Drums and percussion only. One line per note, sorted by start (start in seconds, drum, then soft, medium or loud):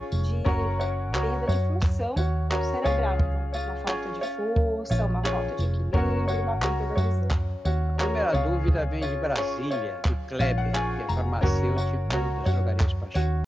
0.12 tambourine medium
0.46 kick loud
0.81 tambourine medium
1.15 clap loud
1.49 tambourine medium
1.82 kick loud
1.82 clap medium
2.17 tambourine medium
2.52 clap loud
2.85 tambourine medium
3.20 kick loud
3.54 tambourine medium
3.88 clap loud
4.23 tambourine medium
4.57 kick loud
4.92 tambourine medium
5.26 clap loud
5.60 tambourine medium
5.94 kick loud
6.28 tambourine medium
6.62 clap loud
6.97 tambourine medium
7.30 kick loud
7.30 clap medium
7.65 tambourine medium
8.00 clap loud
8.34 tambourine medium
8.68 kick loud
9.02 tambourine medium
9.37 clap loud
9.71 tambourine medium
10.05 kick loud
10.05 clap medium
10.40 tambourine medium
10.75 clap loud
11.09 tambourine medium
11.43 kick loud
11.78 tambourine medium
12.12 clap loud
12.46 tambourine medium
12.80 kick loud
12.80 clap medium
13.15 tambourine medium